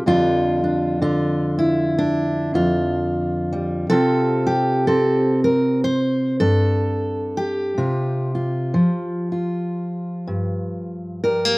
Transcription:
0, 0, Header, 1, 2, 480
1, 0, Start_track
1, 0, Tempo, 965562
1, 22, Time_signature, 4, 2, 24, 8
1, 5755, End_track
2, 0, Start_track
2, 0, Title_t, "Steel-string acoustic guitar"
2, 0, Program_c, 0, 25
2, 31, Note_on_c, 0, 41, 65
2, 33, Note_on_c, 0, 50, 42
2, 35, Note_on_c, 0, 55, 42
2, 38, Note_on_c, 0, 65, 94
2, 39, Note_on_c, 0, 62, 47
2, 311, Note_off_c, 0, 62, 0
2, 317, Note_on_c, 0, 62, 50
2, 499, Note_off_c, 0, 50, 0
2, 503, Note_off_c, 0, 65, 0
2, 505, Note_on_c, 0, 50, 66
2, 509, Note_on_c, 0, 65, 85
2, 787, Note_off_c, 0, 62, 0
2, 789, Note_on_c, 0, 64, 80
2, 984, Note_off_c, 0, 65, 0
2, 986, Note_on_c, 0, 62, 83
2, 1257, Note_off_c, 0, 41, 0
2, 1263, Note_on_c, 0, 41, 67
2, 1266, Note_off_c, 0, 62, 0
2, 1268, Note_on_c, 0, 65, 78
2, 1465, Note_off_c, 0, 64, 0
2, 1747, Note_off_c, 0, 55, 0
2, 1753, Note_on_c, 0, 55, 50
2, 1918, Note_off_c, 0, 41, 0
2, 1935, Note_off_c, 0, 65, 0
2, 1937, Note_on_c, 0, 69, 108
2, 1940, Note_off_c, 0, 50, 0
2, 1940, Note_on_c, 0, 48, 65
2, 1942, Note_on_c, 0, 60, 43
2, 1946, Note_off_c, 0, 55, 0
2, 1948, Note_on_c, 0, 65, 50
2, 1950, Note_on_c, 0, 67, 48
2, 2218, Note_off_c, 0, 67, 0
2, 2220, Note_on_c, 0, 67, 84
2, 2416, Note_off_c, 0, 69, 0
2, 2422, Note_on_c, 0, 69, 93
2, 2424, Note_off_c, 0, 60, 0
2, 2426, Note_on_c, 0, 60, 68
2, 2703, Note_off_c, 0, 69, 0
2, 2705, Note_on_c, 0, 70, 88
2, 2900, Note_off_c, 0, 67, 0
2, 2901, Note_off_c, 0, 70, 0
2, 2903, Note_on_c, 0, 72, 105
2, 3179, Note_off_c, 0, 72, 0
2, 3181, Note_on_c, 0, 69, 100
2, 3182, Note_off_c, 0, 48, 0
2, 3184, Note_on_c, 0, 43, 66
2, 3665, Note_on_c, 0, 67, 80
2, 3839, Note_off_c, 0, 60, 0
2, 3840, Note_off_c, 0, 65, 0
2, 3861, Note_off_c, 0, 69, 0
2, 3862, Note_off_c, 0, 43, 0
2, 3866, Note_on_c, 0, 48, 69
2, 3868, Note_on_c, 0, 65, 47
2, 4144, Note_off_c, 0, 65, 0
2, 4150, Note_on_c, 0, 65, 47
2, 4343, Note_off_c, 0, 48, 0
2, 4344, Note_on_c, 0, 53, 70
2, 4626, Note_off_c, 0, 65, 0
2, 4633, Note_on_c, 0, 65, 40
2, 5108, Note_on_c, 0, 43, 63
2, 5584, Note_off_c, 0, 65, 0
2, 5586, Note_on_c, 0, 70, 80
2, 5590, Note_on_c, 0, 55, 49
2, 5691, Note_off_c, 0, 55, 0
2, 5691, Note_on_c, 0, 58, 38
2, 5755, Note_off_c, 0, 43, 0
2, 5755, Note_off_c, 0, 53, 0
2, 5755, Note_off_c, 0, 58, 0
2, 5755, Note_off_c, 0, 67, 0
2, 5755, Note_off_c, 0, 70, 0
2, 5755, End_track
0, 0, End_of_file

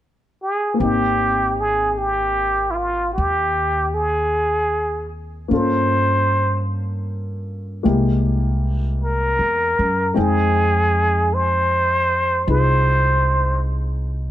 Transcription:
0, 0, Header, 1, 4, 480
1, 0, Start_track
1, 0, Key_signature, -4, "major"
1, 0, Tempo, 1176471
1, 326, Time_signature, 4, 2, 24, 8
1, 2724, Tempo, 1160542
1, 5880, End_track
2, 0, Start_track
2, 0, Title_t, "Muted trumpet"
2, 0, Program_c, 0, 59
2, 174, Note_on_c, 0, 68, 62
2, 317, Note_off_c, 0, 68, 0
2, 327, Note_on_c, 0, 67, 73
2, 653, Note_on_c, 0, 68, 69
2, 660, Note_off_c, 0, 67, 0
2, 807, Note_on_c, 0, 67, 67
2, 813, Note_off_c, 0, 68, 0
2, 1105, Note_on_c, 0, 64, 48
2, 1111, Note_off_c, 0, 67, 0
2, 1121, Note_on_c, 0, 65, 63
2, 1127, Note_off_c, 0, 64, 0
2, 1275, Note_off_c, 0, 65, 0
2, 1278, Note_on_c, 0, 67, 70
2, 1608, Note_on_c, 0, 68, 64
2, 1614, Note_off_c, 0, 67, 0
2, 2090, Note_off_c, 0, 68, 0
2, 2260, Note_on_c, 0, 72, 76
2, 2714, Note_off_c, 0, 72, 0
2, 3690, Note_on_c, 0, 70, 71
2, 4172, Note_on_c, 0, 68, 70
2, 4178, Note_off_c, 0, 70, 0
2, 4652, Note_on_c, 0, 72, 77
2, 4659, Note_off_c, 0, 68, 0
2, 5128, Note_off_c, 0, 72, 0
2, 5131, Note_on_c, 0, 72, 74
2, 5590, Note_off_c, 0, 72, 0
2, 5880, End_track
3, 0, Start_track
3, 0, Title_t, "Grand piano"
3, 0, Program_c, 1, 0
3, 302, Note_on_c, 1, 58, 43
3, 318, Note_on_c, 1, 60, 33
3, 333, Note_on_c, 1, 63, 35
3, 345, Note_on_c, 1, 79, 44
3, 413, Control_c, 1, 64, 127
3, 2231, Note_off_c, 1, 58, 0
3, 2237, Note_on_c, 1, 58, 44
3, 2243, Note_off_c, 1, 60, 0
3, 2243, Note_on_c, 1, 61, 39
3, 2251, Note_off_c, 1, 63, 0
3, 2252, Control_c, 1, 64, 0
3, 2254, Note_on_c, 1, 65, 43
3, 2257, Note_off_c, 1, 79, 0
3, 2258, Note_on_c, 1, 69, 51
3, 2315, Control_c, 1, 64, 127
3, 3197, Note_off_c, 1, 58, 0
3, 3202, Note_on_c, 1, 56, 47
3, 3203, Note_on_c, 1, 58, 43
3, 3205, Note_off_c, 1, 61, 0
3, 3209, Note_on_c, 1, 64, 43
3, 3210, Note_on_c, 1, 67, 50
3, 3211, Note_off_c, 1, 65, 0
3, 3211, Control_c, 1, 64, 0
3, 3212, Note_off_c, 1, 69, 0
3, 3296, Control_c, 1, 64, 127
3, 4151, Note_off_c, 1, 56, 0
3, 4157, Note_on_c, 1, 56, 46
3, 4158, Note_on_c, 1, 60, 44
3, 4161, Note_off_c, 1, 58, 0
3, 4163, Note_on_c, 1, 63, 42
3, 4163, Note_on_c, 1, 79, 52
3, 4164, Note_off_c, 1, 64, 0
3, 4165, Note_off_c, 1, 67, 0
3, 4169, Control_c, 1, 64, 0
3, 4242, Control_c, 1, 64, 127
3, 5115, Note_off_c, 1, 63, 0
3, 5121, Note_on_c, 1, 63, 35
3, 5130, Note_on_c, 1, 65, 31
3, 5135, Note_on_c, 1, 68, 36
3, 5880, Note_off_c, 1, 56, 0
3, 5880, Note_off_c, 1, 60, 0
3, 5880, Note_off_c, 1, 63, 0
3, 5880, Note_off_c, 1, 65, 0
3, 5880, Note_off_c, 1, 68, 0
3, 5880, Note_off_c, 1, 79, 0
3, 5880, End_track
4, 0, Start_track
4, 0, Title_t, "Upright bass"
4, 0, Program_c, 2, 32
4, 327, Note_on_c, 2, 32, 65
4, 1275, Note_off_c, 2, 32, 0
4, 1296, Note_on_c, 2, 39, 67
4, 2234, Note_off_c, 2, 39, 0
4, 2248, Note_on_c, 2, 43, 59
4, 3191, Note_off_c, 2, 43, 0
4, 3212, Note_on_c, 2, 36, 71
4, 3830, Note_off_c, 2, 36, 0
4, 3846, Note_on_c, 2, 40, 47
4, 3994, Note_off_c, 2, 40, 0
4, 4012, Note_on_c, 2, 42, 54
4, 4157, Note_off_c, 2, 42, 0
4, 4168, Note_on_c, 2, 41, 65
4, 5109, Note_off_c, 2, 41, 0
4, 5123, Note_on_c, 2, 36, 74
4, 5880, Note_off_c, 2, 36, 0
4, 5880, End_track
0, 0, End_of_file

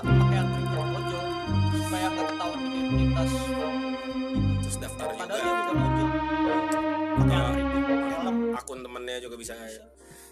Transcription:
0, 0, Header, 1, 7, 480
1, 0, Start_track
1, 0, Tempo, 714286
1, 33, Time_signature, 4, 2, 24, 8
1, 5753, End_track
2, 0, Start_track
2, 0, Title_t, "Violin section"
2, 0, Program_c, 0, 48
2, 43, Note_on_c, 0, 87, 29
2, 43, Note_on_c, 0, 91, 28
2, 3131, Note_off_c, 0, 91, 0
2, 3611, Note_off_c, 0, 87, 0
2, 5753, End_track
3, 0, Start_track
3, 0, Title_t, "Violin section"
3, 0, Program_c, 1, 48
3, 521, Note_on_c, 1, 79, 31
3, 874, Note_off_c, 1, 79, 0
3, 1484, Note_on_c, 1, 79, 37
3, 1836, Note_off_c, 1, 79, 0
3, 2437, Note_on_c, 1, 79, 34
3, 2792, Note_off_c, 1, 79, 0
3, 3395, Note_on_c, 1, 79, 36
3, 3751, Note_off_c, 1, 79, 0
3, 4352, Note_on_c, 1, 77, 37
3, 4710, Note_off_c, 1, 77, 0
3, 5310, Note_on_c, 1, 77, 41
3, 5669, Note_off_c, 1, 77, 0
3, 5753, End_track
4, 0, Start_track
4, 0, Title_t, "Violin section"
4, 0, Program_c, 2, 48
4, 516, Note_on_c, 2, 70, 30
4, 516, Note_on_c, 2, 75, 35
4, 872, Note_off_c, 2, 70, 0
4, 872, Note_off_c, 2, 75, 0
4, 1479, Note_on_c, 2, 70, 34
4, 1481, Note_on_c, 2, 75, 36
4, 1833, Note_off_c, 2, 70, 0
4, 1834, Note_off_c, 2, 75, 0
4, 2429, Note_on_c, 2, 75, 35
4, 2432, Note_on_c, 2, 70, 33
4, 2788, Note_off_c, 2, 75, 0
4, 2789, Note_off_c, 2, 70, 0
4, 3383, Note_on_c, 2, 75, 35
4, 3384, Note_on_c, 2, 70, 36
4, 3745, Note_off_c, 2, 75, 0
4, 3746, Note_off_c, 2, 70, 0
4, 4350, Note_on_c, 2, 70, 39
4, 4353, Note_on_c, 2, 73, 39
4, 4708, Note_off_c, 2, 70, 0
4, 4710, Note_off_c, 2, 73, 0
4, 5304, Note_on_c, 2, 70, 41
4, 5310, Note_on_c, 2, 73, 42
4, 5665, Note_off_c, 2, 70, 0
4, 5669, Note_off_c, 2, 73, 0
4, 5753, End_track
5, 0, Start_track
5, 0, Title_t, "Viola section"
5, 0, Program_c, 3, 48
5, 38, Note_on_c, 3, 65, 57
5, 968, Note_off_c, 3, 65, 0
5, 1000, Note_on_c, 3, 63, 47
5, 1716, Note_off_c, 3, 63, 0
5, 1724, Note_on_c, 3, 60, 47
5, 3398, Note_off_c, 3, 60, 0
5, 3627, Note_on_c, 3, 65, 55
5, 3853, Note_off_c, 3, 65, 0
5, 3878, Note_on_c, 3, 63, 57
5, 4833, Note_on_c, 3, 61, 60
5, 4835, Note_off_c, 3, 63, 0
5, 5551, Note_on_c, 3, 58, 54
5, 5553, Note_off_c, 3, 61, 0
5, 5753, Note_off_c, 3, 58, 0
5, 5753, End_track
6, 0, Start_track
6, 0, Title_t, "Cello section"
6, 0, Program_c, 4, 48
6, 29, Note_on_c, 4, 48, 53
6, 412, Note_off_c, 4, 48, 0
6, 989, Note_on_c, 4, 43, 37
6, 1372, Note_off_c, 4, 43, 0
6, 1950, Note_on_c, 4, 48, 41
6, 2333, Note_off_c, 4, 48, 0
6, 2917, Note_on_c, 4, 43, 43
6, 3296, Note_off_c, 4, 43, 0
6, 3870, Note_on_c, 4, 48, 45
6, 4252, Note_off_c, 4, 48, 0
6, 4827, Note_on_c, 4, 48, 47
6, 5211, Note_off_c, 4, 48, 0
6, 5753, End_track
7, 0, Start_track
7, 0, Title_t, "Double bass section"
7, 0, Program_c, 5, 48
7, 32, Note_on_c, 5, 36, 50
7, 414, Note_off_c, 5, 36, 0
7, 1001, Note_on_c, 5, 31, 37
7, 1378, Note_off_c, 5, 31, 0
7, 1962, Note_on_c, 5, 36, 38
7, 2339, Note_off_c, 5, 36, 0
7, 2917, Note_on_c, 5, 31, 44
7, 3296, Note_off_c, 5, 31, 0
7, 3872, Note_on_c, 5, 36, 43
7, 4253, Note_off_c, 5, 36, 0
7, 4827, Note_on_c, 5, 36, 47
7, 5211, Note_off_c, 5, 36, 0
7, 5753, End_track
0, 0, End_of_file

